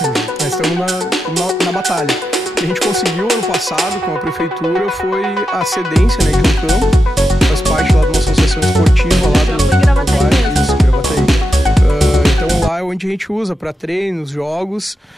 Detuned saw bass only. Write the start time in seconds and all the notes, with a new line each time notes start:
6.20 F#1
6.33 F#1
6.69 F#1
6.82 F#1
7.17 F#1
7.30 F#1
7.65 F#1
7.78 C#2
8.14 F#1
8.27 F#1
8.62 F#2
8.75 F#2
9.11 F#1
9.23 F#1
9.59 F#1
9.72 F#2
10.07 C#2
10.20 C#2
10.56 C#2
10.68 C#2
11.04 C#2
11.17 C#2
11.53 C#2
11.65 G#1
12.01 C#2
12.14 C#2
12.49 G#1
12.62 G#1